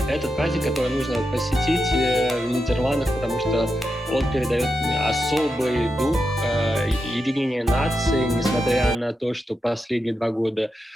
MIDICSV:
0, 0, Header, 1, 6, 480
1, 0, Start_track
1, 0, Tempo, 768246
1, 958, Time_signature, 4, 2, 24, 8
1, 5591, End_track
2, 0, Start_track
2, 0, Title_t, "Violin"
2, 0, Program_c, 0, 40
2, 6, Note_on_c, 0, 72, 86
2, 482, Note_off_c, 0, 72, 0
2, 495, Note_on_c, 0, 74, 81
2, 845, Note_off_c, 0, 74, 0
2, 968, Note_on_c, 0, 78, 118
2, 1442, Note_on_c, 0, 76, 98
2, 1452, Note_off_c, 0, 78, 0
2, 1584, Note_off_c, 0, 76, 0
2, 1587, Note_on_c, 0, 76, 83
2, 1926, Note_on_c, 0, 72, 93
2, 1935, Note_off_c, 0, 76, 0
2, 2402, Note_off_c, 0, 72, 0
2, 2407, Note_on_c, 0, 74, 77
2, 2762, Note_off_c, 0, 74, 0
2, 2886, Note_on_c, 0, 78, 110
2, 3363, Note_on_c, 0, 76, 91
2, 3373, Note_off_c, 0, 78, 0
2, 3505, Note_off_c, 0, 76, 0
2, 3512, Note_on_c, 0, 76, 73
2, 3820, Note_off_c, 0, 76, 0
2, 3846, Note_on_c, 0, 74, 89
2, 4298, Note_off_c, 0, 74, 0
2, 4326, Note_on_c, 0, 74, 68
2, 4682, Note_off_c, 0, 74, 0
2, 4802, Note_on_c, 0, 76, 93
2, 5255, Note_off_c, 0, 76, 0
2, 5294, Note_on_c, 0, 79, 100
2, 5591, Note_off_c, 0, 79, 0
2, 5591, End_track
3, 0, Start_track
3, 0, Title_t, "Ukulele"
3, 0, Program_c, 1, 24
3, 0, Note_on_c, 1, 62, 53
3, 0, Note_on_c, 1, 67, 75
3, 0, Note_on_c, 1, 72, 59
3, 141, Note_on_c, 1, 69, 50
3, 229, Note_off_c, 1, 62, 0
3, 237, Note_on_c, 1, 62, 62
3, 383, Note_off_c, 1, 69, 0
3, 386, Note_on_c, 1, 69, 56
3, 472, Note_off_c, 1, 69, 0
3, 475, Note_off_c, 1, 72, 0
3, 475, Note_on_c, 1, 72, 65
3, 612, Note_off_c, 1, 62, 0
3, 620, Note_on_c, 1, 62, 53
3, 719, Note_on_c, 1, 69, 55
3, 855, Note_off_c, 1, 72, 0
3, 858, Note_on_c, 1, 72, 57
3, 948, Note_off_c, 1, 67, 0
3, 950, Note_on_c, 1, 67, 81
3, 1014, Note_off_c, 1, 62, 0
3, 1094, Note_off_c, 1, 72, 0
3, 1096, Note_off_c, 1, 69, 0
3, 1096, Note_on_c, 1, 69, 53
3, 1195, Note_on_c, 1, 64, 53
3, 1338, Note_off_c, 1, 69, 0
3, 1341, Note_on_c, 1, 69, 58
3, 1435, Note_off_c, 1, 69, 0
3, 1437, Note_on_c, 1, 72, 63
3, 1571, Note_off_c, 1, 64, 0
3, 1579, Note_on_c, 1, 64, 50
3, 1675, Note_off_c, 1, 72, 0
3, 1678, Note_on_c, 1, 69, 62
3, 1819, Note_on_c, 1, 72, 63
3, 1914, Note_off_c, 1, 67, 0
3, 1917, Note_on_c, 1, 67, 82
3, 2058, Note_off_c, 1, 72, 0
3, 2061, Note_off_c, 1, 69, 0
3, 2061, Note_on_c, 1, 69, 58
3, 2150, Note_off_c, 1, 64, 0
3, 2157, Note_on_c, 1, 64, 62
3, 2298, Note_off_c, 1, 69, 0
3, 2298, Note_on_c, 1, 69, 60
3, 2395, Note_off_c, 1, 69, 0
3, 2397, Note_on_c, 1, 72, 72
3, 2534, Note_off_c, 1, 64, 0
3, 2542, Note_on_c, 1, 64, 55
3, 2639, Note_off_c, 1, 67, 0
3, 2639, Note_on_c, 1, 67, 75
3, 2696, Note_off_c, 1, 64, 0
3, 2696, Note_off_c, 1, 72, 0
3, 2776, Note_on_c, 1, 72, 55
3, 2876, Note_off_c, 1, 67, 0
3, 2876, Note_on_c, 1, 67, 78
3, 3022, Note_on_c, 1, 69, 56
3, 3118, Note_on_c, 1, 62, 52
3, 3251, Note_off_c, 1, 69, 0
3, 3259, Note_on_c, 1, 69, 59
3, 3348, Note_off_c, 1, 72, 0
3, 3356, Note_on_c, 1, 72, 71
3, 3499, Note_off_c, 1, 62, 0
3, 3502, Note_on_c, 1, 62, 59
3, 3588, Note_off_c, 1, 69, 0
3, 3596, Note_on_c, 1, 69, 59
3, 3728, Note_off_c, 1, 72, 0
3, 3735, Note_on_c, 1, 72, 65
3, 3836, Note_off_c, 1, 72, 0
3, 3839, Note_on_c, 1, 71, 87
3, 3895, Note_off_c, 1, 69, 0
3, 3896, Note_off_c, 1, 62, 0
3, 3981, Note_off_c, 1, 67, 0
3, 3981, Note_on_c, 1, 67, 59
3, 4071, Note_on_c, 1, 62, 65
3, 4213, Note_off_c, 1, 62, 0
3, 4216, Note_off_c, 1, 67, 0
3, 4216, Note_on_c, 1, 67, 64
3, 4377, Note_off_c, 1, 71, 0
3, 4686, Note_off_c, 1, 67, 0
3, 4793, Note_on_c, 1, 67, 84
3, 5034, Note_on_c, 1, 64, 60
3, 5275, Note_on_c, 1, 72, 76
3, 5515, Note_on_c, 1, 69, 58
3, 5591, Note_off_c, 1, 64, 0
3, 5591, Note_off_c, 1, 67, 0
3, 5591, Note_off_c, 1, 69, 0
3, 5591, Note_off_c, 1, 72, 0
3, 5591, End_track
4, 0, Start_track
4, 0, Title_t, "Tonewheel organ"
4, 0, Program_c, 2, 16
4, 4801, Note_on_c, 2, 52, 71
4, 4804, Note_on_c, 2, 57, 67
4, 4805, Note_on_c, 2, 60, 57
4, 4805, Note_on_c, 2, 67, 76
4, 5591, Note_off_c, 2, 52, 0
4, 5591, Note_off_c, 2, 57, 0
4, 5591, Note_off_c, 2, 60, 0
4, 5591, Note_off_c, 2, 67, 0
4, 5591, End_track
5, 0, Start_track
5, 0, Title_t, "Fingered electric bass"
5, 0, Program_c, 3, 33
5, 0, Note_on_c, 3, 38, 89
5, 213, Note_off_c, 3, 38, 0
5, 239, Note_on_c, 3, 38, 85
5, 459, Note_off_c, 3, 38, 0
5, 478, Note_on_c, 3, 35, 80
5, 698, Note_off_c, 3, 35, 0
5, 716, Note_on_c, 3, 31, 78
5, 938, Note_off_c, 3, 31, 0
5, 957, Note_on_c, 3, 33, 93
5, 1653, Note_off_c, 3, 33, 0
5, 1676, Note_on_c, 3, 33, 81
5, 2133, Note_off_c, 3, 33, 0
5, 2155, Note_on_c, 3, 33, 91
5, 2612, Note_off_c, 3, 33, 0
5, 2633, Note_on_c, 3, 38, 104
5, 2856, Note_off_c, 3, 38, 0
5, 2877, Note_on_c, 3, 38, 91
5, 3573, Note_off_c, 3, 38, 0
5, 3596, Note_on_c, 3, 38, 86
5, 3818, Note_off_c, 3, 38, 0
5, 3834, Note_on_c, 3, 31, 89
5, 4057, Note_off_c, 3, 31, 0
5, 4076, Note_on_c, 3, 31, 99
5, 4298, Note_off_c, 3, 31, 0
5, 4799, Note_on_c, 3, 33, 91
5, 5158, Note_off_c, 3, 33, 0
5, 5187, Note_on_c, 3, 33, 100
5, 5591, Note_off_c, 3, 33, 0
5, 5591, End_track
6, 0, Start_track
6, 0, Title_t, "Drums"
6, 0, Note_on_c, 9, 36, 69
6, 0, Note_on_c, 9, 82, 69
6, 60, Note_off_c, 9, 36, 0
6, 60, Note_off_c, 9, 82, 0
6, 145, Note_on_c, 9, 82, 42
6, 208, Note_off_c, 9, 82, 0
6, 383, Note_on_c, 9, 82, 55
6, 445, Note_off_c, 9, 82, 0
6, 475, Note_on_c, 9, 82, 70
6, 476, Note_on_c, 9, 26, 104
6, 538, Note_off_c, 9, 26, 0
6, 538, Note_off_c, 9, 82, 0
6, 625, Note_on_c, 9, 82, 47
6, 687, Note_off_c, 9, 82, 0
6, 718, Note_on_c, 9, 26, 33
6, 781, Note_off_c, 9, 26, 0
6, 856, Note_on_c, 9, 82, 49
6, 919, Note_off_c, 9, 82, 0
6, 955, Note_on_c, 9, 82, 76
6, 956, Note_on_c, 9, 36, 98
6, 1017, Note_off_c, 9, 82, 0
6, 1019, Note_off_c, 9, 36, 0
6, 1099, Note_on_c, 9, 82, 44
6, 1162, Note_off_c, 9, 82, 0
6, 1196, Note_on_c, 9, 36, 72
6, 1258, Note_off_c, 9, 36, 0
6, 1341, Note_on_c, 9, 82, 50
6, 1403, Note_off_c, 9, 82, 0
6, 1436, Note_on_c, 9, 26, 90
6, 1436, Note_on_c, 9, 82, 59
6, 1499, Note_off_c, 9, 26, 0
6, 1499, Note_off_c, 9, 82, 0
6, 1580, Note_on_c, 9, 82, 47
6, 1642, Note_off_c, 9, 82, 0
6, 1675, Note_on_c, 9, 36, 85
6, 1738, Note_off_c, 9, 36, 0
6, 1824, Note_on_c, 9, 82, 45
6, 1887, Note_off_c, 9, 82, 0
6, 1913, Note_on_c, 9, 82, 74
6, 1914, Note_on_c, 9, 36, 78
6, 1975, Note_off_c, 9, 82, 0
6, 1976, Note_off_c, 9, 36, 0
6, 2058, Note_on_c, 9, 82, 45
6, 2120, Note_off_c, 9, 82, 0
6, 2294, Note_on_c, 9, 82, 55
6, 2357, Note_off_c, 9, 82, 0
6, 2387, Note_on_c, 9, 26, 109
6, 2387, Note_on_c, 9, 82, 72
6, 2449, Note_off_c, 9, 82, 0
6, 2450, Note_off_c, 9, 26, 0
6, 2538, Note_on_c, 9, 82, 46
6, 2601, Note_off_c, 9, 82, 0
6, 2628, Note_on_c, 9, 26, 32
6, 2632, Note_on_c, 9, 36, 97
6, 2690, Note_off_c, 9, 26, 0
6, 2695, Note_off_c, 9, 36, 0
6, 2771, Note_on_c, 9, 82, 53
6, 2833, Note_off_c, 9, 82, 0
6, 2872, Note_on_c, 9, 82, 83
6, 2935, Note_off_c, 9, 82, 0
6, 3018, Note_on_c, 9, 82, 49
6, 3080, Note_off_c, 9, 82, 0
6, 3264, Note_on_c, 9, 82, 49
6, 3326, Note_off_c, 9, 82, 0
6, 3356, Note_on_c, 9, 26, 98
6, 3356, Note_on_c, 9, 82, 58
6, 3418, Note_off_c, 9, 26, 0
6, 3418, Note_off_c, 9, 82, 0
6, 3502, Note_on_c, 9, 82, 50
6, 3564, Note_off_c, 9, 82, 0
6, 3743, Note_on_c, 9, 82, 51
6, 3806, Note_off_c, 9, 82, 0
6, 3834, Note_on_c, 9, 82, 73
6, 3835, Note_on_c, 9, 36, 86
6, 3896, Note_off_c, 9, 82, 0
6, 3897, Note_off_c, 9, 36, 0
6, 3981, Note_on_c, 9, 82, 48
6, 4043, Note_off_c, 9, 82, 0
6, 4222, Note_on_c, 9, 82, 54
6, 4285, Note_off_c, 9, 82, 0
6, 4317, Note_on_c, 9, 49, 89
6, 4318, Note_on_c, 9, 36, 101
6, 4380, Note_off_c, 9, 49, 0
6, 4381, Note_off_c, 9, 36, 0
6, 4797, Note_on_c, 9, 82, 84
6, 4800, Note_on_c, 9, 36, 121
6, 4859, Note_off_c, 9, 82, 0
6, 4862, Note_off_c, 9, 36, 0
6, 4941, Note_on_c, 9, 82, 47
6, 5004, Note_off_c, 9, 82, 0
6, 5040, Note_on_c, 9, 36, 92
6, 5102, Note_off_c, 9, 36, 0
6, 5185, Note_on_c, 9, 82, 58
6, 5247, Note_off_c, 9, 82, 0
6, 5282, Note_on_c, 9, 38, 120
6, 5282, Note_on_c, 9, 82, 69
6, 5344, Note_off_c, 9, 82, 0
6, 5345, Note_off_c, 9, 38, 0
6, 5425, Note_on_c, 9, 82, 52
6, 5488, Note_off_c, 9, 82, 0
6, 5520, Note_on_c, 9, 36, 97
6, 5583, Note_off_c, 9, 36, 0
6, 5591, End_track
0, 0, End_of_file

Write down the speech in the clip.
Этот праздник, который нужно посетить э, в Нидерландах, потому что он передает особый дух э, единения нации, несмотря на то, что последние два года